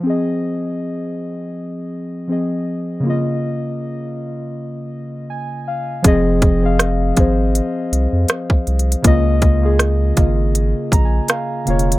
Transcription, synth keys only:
0.00 2.23 F3 medium
0.00 2.25 C4 medium
0.06 2.26 G#4 medium
0.06 2.28 D#5 medium
2.28 3.04 F3 soft
2.28 3.04 C4 soft
2.28 3.05 G#4 soft
2.32 3.06 D#5 medium
3.00 5.98 C#3 medium
3.00 6.00 A#3 medium
3.06 6.01 F4 medium
3.06 6.03 D#5 medium
5.30 5.65 G#5 medium
5.68 6.02 F5 medium
6.02 6.46 F3 loud
6.02 6.47 C4 medium
6.02 6.48 G#4 loud
6.07 6.49 D#5 loud
6.60 7.03 F3 medium
6.60 7.04 C4 medium
6.60 7.05 G#4 medium
6.65 7.06 F5 medium
7.15 8.29 F3 medium
7.15 8.30 C4 medium
7.15 8.31 G#4 medium
7.20 8.31 C5 medium
9.02 9.46 C#3 loud
9.02 9.47 A#3 loud
9.02 9.48 F4 medium
9.07 9.49 D#5 loud
9.60 10.03 C#3 medium
9.60 10.04 A#3 medium
9.60 10.05 F4 medium
9.65 10.06 G#4 medium
10.15 11.29 C#3 medium
10.15 11.30 A#3 medium
10.15 11.31 F4 medium
10.20 11.31 D#5 medium
10.93 11.04 A#5 medium
11.05 11.28 G#5 medium
11.30 11.65 F5 medium
11.65 11.95 C#3 medium
11.65 11.96 A#3 medium
11.65 11.97 F4 medium
11.65 11.98 F5 medium
11.70 11.97 C#5 medium

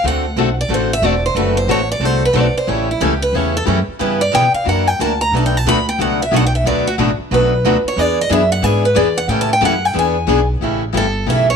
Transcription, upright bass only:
0.04 0.36 D2 medium
0.36 0.68 B1 medium
0.69 1.01 A1 medium
1.02 1.34 E1 medium
1.35 1.66 F#1 medium
1.67 1.99 A1 medium
2.00 2.33 C2 medium
2.33 2.53 B1 loud
2.67 3.00 A1 medium
3.00 3.32 C#2 medium
3.33 3.66 E2 medium
3.67 3.86 F#2 loud
3.88 muted upright bass stroke soft
4.00 4.32 G2 medium
4.34 4.53 B2 medium
4.53 muted upright bass stroke soft
4.66 4.99 F#2 medium
4.99 5.31 D2 medium
5.32 5.65 B1 medium
5.65 5.98 D2 medium
5.99 6.31 C#2 medium
6.32 6.64 B1 medium
6.64 6.97 D2 medium
6.98 7.17 A1 medium
7.19 muted upright bass stroke soft
7.31 7.63 B1 medium
7.64 7.83 D2 medium
7.84 muted upright bass stroke soft
7.96 8.29 E2 medium
8.30 8.62 F#2 loud
8.63 8.95 G#2 medium
8.96 9.27 E2 medium
9.28 9.61 A2 medium
9.61 9.94 F#2 medium
9.94 10.27 E2 medium
10.28 10.60 B1 loud
10.60 10.92 A1 medium
10.93 11.26 G1 medium
11.27 11.56 B1 medium

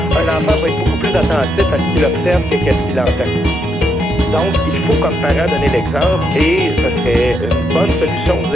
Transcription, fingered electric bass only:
0.12 0.37 D#2 loud
0.38 0.55 D#3 medium
0.87 0.94 D#3 loud
0.95 1.03 D#2 medium
1.13 1.30 A#1 medium
1.32 1.40 G#2 medium
1.41 1.82 E2 medium
1.86 2.03 E3 medium
2.34 2.41 E3 medium
2.41 2.50 E2 medium
2.61 2.78 G#1 medium
2.79 3.04 F#2 medium
3.08 3.33 E2 loud
3.34 3.51 E3 medium
3.82 3.90 E3 loud
3.92 3.99 E2 medium
4.10 4.26 B1 medium
4.27 4.36 G#2 medium
4.38 4.79 E2 medium
4.84 5.00 E3 medium
5.30 5.38 E3 loud
5.41 5.48 E2 medium
5.57 5.65 G#1 medium
5.67 5.83 C#2 medium
5.85 6.02 D#2 medium
6.04 6.28 D#2 loud
6.31 6.48 D#3 medium
6.78 6.86 D#3 loud
6.87 6.95 D#2 medium
7.04 7.21 A#1 medium
7.22 7.31 B1 medium
7.33 7.74 E2 medium
7.78 7.95 E3 medium
8.26 8.34 E3 loud
8.35 8.43 E2 medium

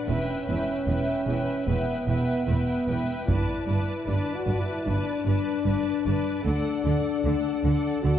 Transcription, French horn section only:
0.09 1.68 C#4 medium
1.67 2.47 B3 medium
2.48 3.10 B3 medium
3.27 4.05 E4 medium
4.07 4.34 D4 soft
4.34 4.61 F#4 medium
4.61 4.87 E4 medium
4.87 6.43 D4 medium
6.44 8.00 D4 medium
8.02 8.18 F#4 medium

